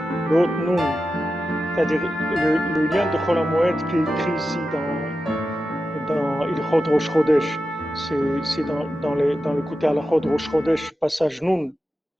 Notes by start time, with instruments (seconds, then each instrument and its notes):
Already playing: grand piano C3 E3 A3 C4, oboe A4
0.10 grand piano E3 A3 C4
0.27 oboe G4
0.44 grand piano E3 A3 C4
0.77 grand piano F2 D5 F5 A5, oboe F4
1.13 grand piano F3 A3 D4
1.48 grand piano F3 A3 D4
1.83 grand piano F3 A3 D4
2.19 grand piano F3 A3 D4
2.36 grand piano F5
2.57 grand piano F3 A3 D4
2.92 grand piano G2 G4 A#4 E5, oboe E4
3.31 grand piano E3 A#3 D4
3.69 grand piano E3 A#3 D4
4.06 grand piano E3 A#3 D4 G4 A#4 D5, oboe C5
4.47 grand piano E3 A#3 D4
4.68 oboe A#4
4.87 grand piano E3 A#3 D4
5.26 grand piano A2 E4 A4 C#5, oboe A4
5.69 grand piano E3 A3 C#4
6.11 grand piano E3 A3 C#4
6.53 grand piano E3 A3 C#4
6.95 grand piano E3 A3 C#4
7.37 grand piano E3 A3 C#4
7.79 grand piano E2
8.20 grand piano E3 A3 C#4
8.63 grand piano E3 A3 C#4
9.03 grand piano E3 A3 C#4
9.44 grand piano E3 A3 C#4
9.85 grand piano E3 A3 C#4
10.23 grand piano D2, oboe A4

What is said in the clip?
Beot Nun, c'est-à-dire le, le Nyan de Cholamoued qui est écrit ici dans, dans Ilchot Rosh Chodesh, c'est dans, dans, les, dans le côté Alachot Rosh Chodesh, passage Nun.